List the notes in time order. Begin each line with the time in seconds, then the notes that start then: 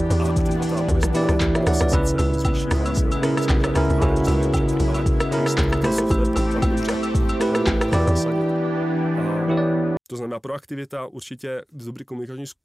Already playing: E3 B3 D4 E4 G4 D5
0.10 E2, open hi-hat, shaker
0.25 shaker
0.36 kick, shaker
0.51 shaker
0.62 D2, open hi-hat, shaker
0.77 shaker
0.89 E2, kick, shaker
1.03 B1, cross-stick, shaker
1.14 E3 E4 G4 D5, open hi-hat, shaker
1.29 C#2, cross-stick, shaker
1.40 D2, kick, clap, shaker
1.55 C#5 E5, cross-stick, shaker
1.67 D2 D5 F#5, cross-stick, open hi-hat, shaker
1.81 C#2 B4 D5, cross-stick, shaker
1.92 C#2 C#3 G#3 B3 C#4 E4 B4, kick, high agogo, shaker
2.07 shaker
2.18 C#2, open hi-hat, high agogo, shaker
2.34 shaker
2.45 kick, high agogo, low woodblock, shaker
2.60 shaker
2.71 C#2, cross-stick, open hi-hat, shaker
2.86 high agogo, shaker
2.97 kick, shaker
3.11 high agogo, shaker
3.22 C#3 C#4 E4 A#4, cross-stick, open hi-hat, shaker
3.37 cross-stick, high agogo, shaker
3.49 B1, kick, clap, low woodblock, shaker
3.64 cross-stick, high agogo, shaker
3.74 C#2 C#3 C#4 E4 A#4, cross-stick, open hi-hat, shaker
3.90 C#2, shaker
4.00 C#2 C#3 C#4 E4 F#4, kick, high agogo, shaker
4.16 shaker
4.27 C#2, open hi-hat, high agogo, shaker
4.42 shaker
4.54 kick, high agogo, low woodblock, shaker
4.68 shaker
4.80 B1, open hi-hat, shaker
4.94 high agogo, shaker
5.06 kick, shaker
5.20 cross-stick, high agogo, shaker
5.31 C#3 C#4 E4 A#4, open hi-hat, shaker
5.46 cross-stick, high agogo, shaker
5.58 C#2, kick, clap, low woodblock, shaker
5.72 cross-stick, high agogo, shaker
5.83 A1 A3 C4 E4 G4 C5, cross-stick, open hi-hat, shaker
5.98 cross-stick, shaker
6.10 A1, kick, high agogo, shaker
6.25 shaker
6.36 A1, open hi-hat, high agogo, shaker
6.51 shaker
6.62 kick, high agogo, low woodblock, shaker
6.77 shaker
6.88 B1, cross-stick, open hi-hat, shaker
7.03 high agogo, shaker
7.15 kick, shaker
7.29 high agogo, shaker
7.40 A3 E4 G4 B4, cross-stick, open hi-hat, shaker
7.55 cross-stick, high agogo, shaker
7.67 A1, kick, clap, low woodblock, shaker
7.81 cross-stick, high agogo, shaker
7.92 E2 E3 B3 D4 E4 G4 D5, cross-stick, open hi-hat, shaker
8.07 E2, shaker
9.48 E3 E4 G4 C#5
9.57 D5